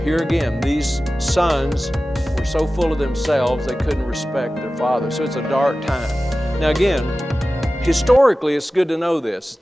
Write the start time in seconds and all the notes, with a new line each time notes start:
Already playing: A#1 C#3 F3 A#3 A#4 C5 F5
0.08 C#5
0.18 C#4 C#5, closed hi-hat
0.30 A#2, kick
0.40 C4 D#5, kick, closed hi-hat
0.62 A#1 C#3 F5, kick, closed hi-hat
0.84 F3, closed hi-hat
1.06 A#3 C#5, closed hi-hat
1.28 A#1 A#4, kick
1.50 C#3, snare, closed hi-hat
1.61 C5
1.72 A#1 F3, kick, closed hi-hat
1.83 C#5
1.94 A#1 C#4 C#5, kick, closed hi-hat
2.16 A#1 C4 D#5, kick, open hi-hat
2.27 kick
2.37 G#1 D#3 D#5, kick, closed hi-hat
2.59 G#3, closed hi-hat
2.81 A#3 C5, closed hi-hat
3.03 A#4
3.25 G#2 D#3, snare, closed hi-hat
3.36 C5
3.47 G#1 G#3, closed hi-hat
3.58 C#5
3.69 C#5 D#5, closed hi-hat
3.80 G#1, kick
3.91 G#1 D#4 D#5, kick, closed hi-hat
4.12 D#3 D#5, swell
4.34 G#3
4.56 A#3 C5
4.79 A#4
5.00 D#3
5.11 C5
5.22 G#3
5.33 C#5
5.44 C#5 D#5
5.66 D#4 D#5
5.88 A#1 C#3 A#3 F4 C5 F5, kick, closed hi-hat, crash
6.10 F3, closed hi-hat
6.32 A#3 C#5, closed hi-hat
6.54 A#4
6.75 C#3, snare, closed hi-hat
6.87 C5
6.97 F3, closed hi-hat
7.08 C#5
7.19 C#4 C#5, closed hi-hat
7.30 A#2, kick
7.41 C4 D#5, kick, closed hi-hat
7.63 A#1 C#3 A#4 C5 F5, kick, closed hi-hat
7.85 F3, closed hi-hat
8.07 A#3 C#5, closed hi-hat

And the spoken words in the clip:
Here again, these sons were so full of themselves they couldn't respect their father. So it's a dark time. Now, again, historically, it's good to know this.